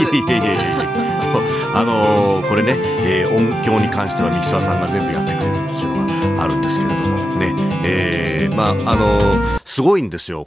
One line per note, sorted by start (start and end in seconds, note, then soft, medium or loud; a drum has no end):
0.00 9.58 D3 medium
0.00 0.27 G3 medium
0.00 0.27 C4 medium
0.00 0.27 E4 medium
0.00 0.29 E4 medium
0.00 8.93 D6 medium
0.00 shaker medium
0.14 shaker soft
0.27 0.39 F3 medium
0.27 0.54 F4 medium
0.27 shaker soft
0.41 0.53 D3 medium
0.54 0.66 A#2 medium
0.54 1.32 G4 medium
0.54 shaker medium
0.60 9.58 G3 medium
0.68 0.93 C3 medium
0.68 shaker soft
0.77 9.58 C4 medium
0.83 shaker soft
0.93 1.07 A#3 medium
0.93 4.60 F4 medium
1.08 1.20 F3 medium
1.22 1.34 D3 medium
1.22 shaker soft
1.35 1.48 A#2 medium
1.35 1.64 A4 medium
1.35 shaker soft
1.49 1.74 C3 medium
1.62 2.16 A#4 medium
1.62 shaker medium
1.75 1.88 A#3 medium
1.75 shaker medium
1.89 2.01 F3 medium
1.89 shaker soft
2.03 2.15 D3 medium
2.16 2.28 A#2 medium
2.16 shaker medium
2.29 2.55 C3 medium
2.29 shaker soft
2.43 2.72 C5 loud
2.43 shaker soft
2.57 2.69 A#3 medium
2.70 2.82 F3 medium
2.70 3.53 A4 medium
2.70 shaker medium
2.84 2.96 D3 medium
2.84 shaker soft
2.97 3.10 A#2 medium
2.97 shaker soft
3.11 3.36 C3 medium
3.25 shaker medium
3.38 3.50 A#3 medium
3.38 shaker soft
3.51 3.63 F3 medium
3.51 3.98 G4 medium
3.51 shaker soft
3.65 3.77 D3 medium
3.78 3.90 A#2 medium
3.78 shaker medium
3.92 4.18 C3 medium
3.92 shaker medium
3.99 4.07 G4 medium
4.05 4.59 F4 medium
4.05 shaker soft
4.19 4.31 A#3 medium
4.32 4.45 F3 medium
4.32 shaker medium
4.46 4.58 D3 medium
4.46 shaker soft
4.59 4.71 G2 medium
4.59 4.88 F4 medium
4.59 shaker soft
4.72 4.98 C3 medium
4.87 5.13 G4 medium
4.87 shaker medium
5.00 5.12 C4 medium
5.00 shaker soft
5.13 5.26 G3 medium
5.13 5.42 G4 medium
5.13 shaker soft
5.27 5.39 E3 medium
5.40 5.53 G2 medium
5.40 5.67 E4 medium
5.40 shaker medium
5.54 5.80 C3 medium
5.54 shaker medium
5.67 8.34 E4 medium
5.67 shaker soft
5.76 8.92 E4 medium
5.82 5.93 C4 medium
5.94 6.07 G3 medium
6.08 6.20 E3 medium
6.08 shaker soft
6.21 6.34 G2 medium
6.21 shaker soft
6.35 6.61 C3 medium
6.49 shaker medium
6.63 6.75 C4 medium
6.63 shaker medium
6.76 6.88 G3 medium
6.76 shaker soft
6.89 7.01 E3 medium
7.03 7.15 G2 medium
7.03 shaker medium
7.17 7.42 C3 medium
7.17 shaker soft
7.30 shaker soft
7.43 7.55 C4 medium
7.57 7.69 G3 medium
7.57 shaker medium
7.70 7.83 E3 medium
7.70 shaker medium
7.84 7.96 G2 medium
7.84 shaker soft
7.98 8.23 C3 medium
8.12 shaker medium
8.25 8.37 C4 medium
8.25 shaker medium
8.38 8.50 G3 medium
8.38 shaker soft
8.51 8.64 E3 medium
8.65 8.77 G2 medium
8.65 shaker medium
8.79 8.91 C3 medium
8.79 shaker soft
8.92 9.58 A#1 medium
8.92 9.04 A#2 loud
8.92 9.18 A#4 loud
8.92 kick loud
8.92 shaker soft
9.05 9.31 C3 medium
9.19 9.58 A#4 loud
9.19 mid tom medium
9.19 open hi-hat loud
9.19 shaker medium
9.32 9.45 A#3 loud
9.32 shaker medium
9.37 9.58 F4 medium
9.46 9.58 F3 medium
9.46 shaker soft